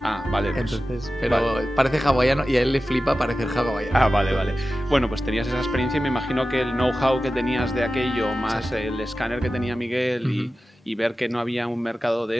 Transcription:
Already playing: G1 C4 D4 F4 G4
0.00 D4
0.25 G1 F4, frame drum
0.77 G4, frame drum
1.03 D#4 A4, frame drum
1.29 D4, frame drum
1.56 C4
1.82 D4 G4, frame drum
2.07 G1 F4, frame drum
2.59 G4
2.86 F4, frame drum
3.12 D4, frame drum
3.39 C4 A4, frame drum
3.66 D4
3.91 G1 F4 G4, frame drum
4.45 G4
4.70 D#4 F4, frame drum
4.96 D4, frame drum
5.21 C4, frame drum
5.48 D4 F4
5.74 G1 D4 F4, frame drum
6.27 B3 G4
6.53 D#4, frame drum
6.79 D4, frame drum
7.06 C4, frame drum
7.32 D4
7.58 G1 C4 F4, frame drum
8.11 G4
8.37 D#4, frame drum
8.63 D4, frame drum
8.89 C4, frame drum
9.15 D4
9.41 G1 G3 B3, frame drum

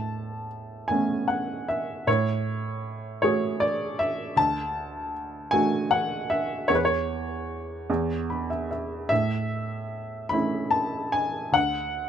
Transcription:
Already playing: A2 A5
0.88 A3 B3 C#4 G#5
1.28 F#5
1.69 E5
2.07 A2 C#5
3.22 A3 F#4 G#4 C#5
3.60 D5
3.99 E5
4.36 D2 A5
5.51 A3 D4 F#4 G#5
5.91 F#5
6.30 E5
6.68 E2 C#5
6.75 B4
6.85 C#5
7.90 E2
8.30 B5
8.50 E5
8.71 E5
9.09 A2 E5
10.29 A3 C#4 E4 B5
10.71 A5
11.12 G#5
11.52 D2 F#5

